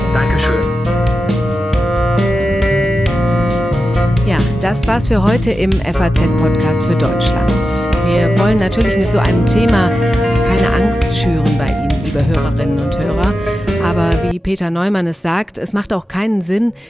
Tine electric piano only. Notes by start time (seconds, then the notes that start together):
Already playing: D#3 G3 C#4
2.40 D#3 G3 C#4
3.06 A#2 F3 G#3 C#4
6.16 A#2 G3 C4 D#4
9.25 A#2 G3 C4 D#4
11.23 G#5
11.45 G5
11.68 F5
11.91 D#5
12.35 A#2 F3 G#3 C#4